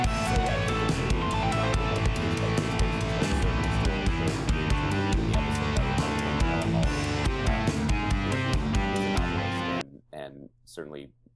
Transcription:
0.03 A1 A2 E3 A3, kick, crash
0.07 E5
0.15 snare
0.25 A1 F#5, ride
0.36 kick
0.46 A1 C#5, ride
0.68 A1 A4, ride
0.89 E1, snare, ride
1.10 E2, kick, ride
1.22 C6
1.31 A1 A5, ride
1.43 G5
1.51 A1 A2 E3 A3 E5, ride
1.63 C5
1.73 A2 E3 A3 A4, kick, ride
1.95 A1, ride
2.06 kick
2.16 E2, ride
2.37 A1, ride
2.57 A1, snare, ride
2.79 A1, kick, ride
3.01 A1, ride
3.21 G2 A2 E3 A3, snare
3.31 floor tom
3.41 A1 A2 E3 A3, kick, ride
3.63 ride
3.85 G2 G3 D4 G4, kick, ride
4.06 E2 E3 B3 E4, kick, ride
4.27 A1 A2 E3, snare, ride
4.48 D#2 D#3 A#3 D#4, kick, ride
4.69 D2 D3 A3 D4, kick, ride
4.91 G2 G3 D4 G4, ride
5.12 A1 A2 E3, kick, ride
5.33 D2 D3 A3 D4, kick, ride
5.55 ride
5.76 C2 C3 G3 C4, kick, ride
5.98 D2 D3 A3 D4, snare, ride
6.19 ride
6.40 E2 E3 B3 E4, kick, ride
6.62 A1 A2 E3, ride
6.82 D2 D3 A3 D4, kick, crash
7.04 ride
7.25 C3 C4 G4 C5, kick, ride
7.46 A2 A3 E4 A4, kick, ride
7.67 D2 D3 A3, snare, ride
7.89 G#2 G#3 D#4 G#4, kick, ride
8.10 G2 G3 D4 G4, kick, ride
8.32 C3 C4 G4 C5, ride
8.53 D2 D3 A3, kick, ride
8.74 G2 G3 D4 G4, kick, ride
8.96 ride
9.15 F2 F3 C4 F4, kick, ride
9.37 F3 C4 F4

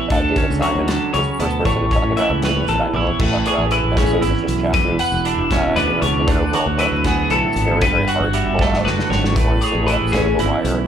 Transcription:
Already playing: E2 E3 C#4 C#5
0.10 D2 D3 A4, kick, closed hi-hat
0.36 C#4, kick, closed hi-hat
0.50 C#2
0.62 F#3 C#5, closed hi-hat
0.75 D2
0.87 D3 A4, snare, closed hi-hat
1.14 C#2 C#3 C#5, closed hi-hat
1.39 D2 B2 A4, closed hi-hat
1.65 A1 A2 C#5, kick, closed hi-hat
1.91 C#4, kick, closed hi-hat
2.04 A2
2.17 E3 E5, closed hi-hat
2.30 C#2
2.42 B4 C#5, snare, closed hi-hat
2.68 A1 E2 A4, closed hi-hat
2.93 A1 E4 C#5, high tom
3.07 floor tom
3.19 A1 A2 B4, kick, crash
3.46 G#4 C#5, closed hi-hat
3.58 A1
3.71 E3 E4 B4, closed hi-hat
3.84 A1
3.97 C#4 G#4, kick, snare, closed hi-hat
4.21 G#1 E2 E4, closed hi-hat
4.48 B1, closed hi-hat
4.74 E1 E2 B4, kick, closed hi-hat
4.99 B4 F#5, closed hi-hat
5.12 E1
5.25 E3 D4 E5, closed hi-hat
5.38 E1
5.51 C#4, kick, snare, closed hi-hat
5.76 D2 B2 D4 B4, closed hi-hat
6.02 C#2 C#5, closed hi-hat
6.27 D2 D3 B4, kick, closed hi-hat
6.53 F#4 C#5, closed hi-hat
6.66 D2
6.79 F#3 E4 B4, closed hi-hat
6.92 D2
7.04 B3 G#4, kick, snare, closed hi-hat
7.30 B1 A2 E4 A4, closed hi-hat
7.56 G#1, closed hi-hat
7.81 G1 G2 B4, kick, closed hi-hat
8.08 F#4 F#5, closed hi-hat
8.20 G1
8.33 G3 F#4 E5, closed hi-hat
8.46 G1
8.59 A3, kick, snare
8.73 snare
8.84 F#1 D3 F#4 B4, snare
8.99 snare
9.10 G#1 C#5, snare
9.24 snare
9.35 A1 A2 B4, kick, closed hi-hat
9.61 G#4 C#5, closed hi-hat
9.75 A1
9.87 E3 E4 B4, closed hi-hat
10.00 A1
10.12 C#4 G#4, kick, snare, closed hi-hat
10.39 G#1 E2 E4, closed hi-hat
10.64 B1, closed hi-hat

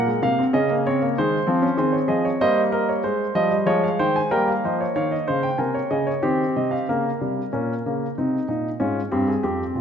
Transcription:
Already playing: A#4
0.06 G#3
0.22 C3 A#3 F5
0.39 C4
0.53 C#3 C#4 G#4 D#5
0.70 A#3
0.87 C4 C#5
1.02 A#3
1.18 D#3 G#3 C5
1.47 F3 C4
1.62 C#4
1.77 D#3 C4 G#4 C5
1.92 C#5
2.08 F3 G#4 D#5
2.25 C#5
2.41 G3 A#3 C5 D#5
2.72 A#4 D#5
2.89 C#5
3.04 G#3 C5
3.35 F3 G3 D#5
3.51 G3
3.66 F3 G#3 C#5 D#5
3.83 F5
3.99 D#3 C5 G5
4.16 G#5
4.31 G3 A#3 A#4 G5
4.48 F5
4.65 F3 C5 D#5
4.80 C#5
4.96 D#3 C#5 F5
5.11 D#5
5.28 C#3 C5 F5
5.43 G5
5.58 C3 A#4 G#5
5.74 C#5
5.91 C#3 G#4 D#5
6.07 C#5
6.23 D#3 C4 G4 C5
6.56 C3 D#5
6.71 F5
6.89 C#3 A#3 A#4
7.21 C3 G3
7.53 A#2 C#4 A#4
7.86 C#3 A#3
8.18 C3 C4 D#4
8.48 A#2 D#4
8.80 G#2 C#4 F4
9.11 G2 C4 G4
9.28 G#4
9.43 F2 C4 G4
9.75 A#2 F4

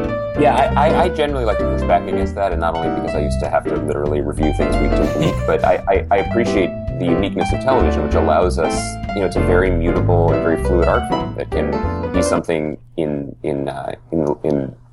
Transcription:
0.04 A1
0.09 D5
0.34 B1 A3 B3 D4 F4
0.58 A#4
0.66 C2
0.71 A#4
0.87 A3 B3 D4 F4 B4
0.97 D2
1.03 B4
1.28 B1
1.52 D5
1.59 C2 G3 A#3 D4 E4
1.82 C5
1.89 G2
2.11 G3 A#3 D4 G4
2.21 E2
2.51 D2
2.72 F#5, muted upright bass stroke
2.82 C#2 G3 A#3 D#4 E4
3.08 E5
3.14 C2
3.44 A#1
3.65 G3 A#3 D#4 E4
3.76 A1
4.06 G1
4.37 F#1
4.43 G5
4.59 A3 B3 D4 F4 E5
4.69 F1
4.74 F5
4.90 A3 B3 D4 E4 E5
5.01 A1
5.06 D5
5.11 G1
5.22 F1 C5
5.32 B1
5.39 D5
5.63 F#2
5.83 muted upright bass stroke
5.95 E2
6.18 G5
6.25 G2
6.31 E5
6.45 B3 C4 E4 G4
6.56 A2
6.61 E5
6.87 C3
7.07 B3 C4 E4 G4
7.18 G2
7.41 G5
7.49 A2
7.54 E5
7.70 A3 C4 E4 F#4
7.80 D2
7.85 D5
8.11 E2 A3 C4 E4 F#4
8.42 C2
8.61 A3 C4 E4 A4 G5, muted upright bass stroke
8.73 A1
8.77 F5
9.03 G1
9.09 F5
9.35 F1 A3 B3 D4 F4
9.66 E1
9.86 G#3 B3 D4 F4
9.96 G#1
10.28 A1 G3 B3 C4 E4
10.33 E5
10.51 G4
10.58 C2
10.65 B4
10.82 E5
10.90 D2
10.94 F#5
11.09 F#3 B3 C4 E4 B5, muted upright bass stroke
11.20 A1
11.52 D2 G3 B3 D4 G4
11.73 A3 F4 A4
11.83 F2 A3 B3 D4 F4
12.03 B3 B4
12.14 E2 D4 F4 B4 D5
12.26 C4 C5
12.34 A3 B3 D4 F4 B4

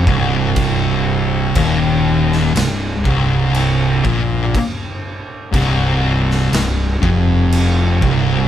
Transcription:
0.07 C1 C2, kick
0.56 kick, crash
1.55 D#1 D#2, kick, crash
2.32 snare
2.55 C1 C2, snare, crash
3.04 C1 C2, kick
3.54 crash
4.04 A#1 A#2, kick
4.54 kick, crash
5.52 C1 C2, kick, crash
6.31 snare
6.52 C1 C2, snare, crash
7.02 F1 F2, kick
7.52 crash
8.01 C1 C2, kick

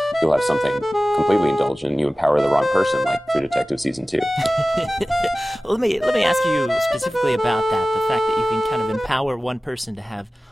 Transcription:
Already playing: D5
0.14 E5
0.36 B4
0.82 A4
0.93 G#4
2.38 E5
2.61 C5
3.06 F5
3.28 E5
3.51 F5
4.20 F#5
4.43 E5
4.88 G5
5.10 F5
5.34 G5
6.01 D#5
6.23 C5
6.69 E5
6.91 D5
7.02 C5
7.14 B4
7.38 A4
8.92 B4 C5

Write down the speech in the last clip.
you'll have something completely indulgent and you empower the wrong person, like True Detective season two. let me, let me ask you specifically about that. The fact that you can kind of empower one person to have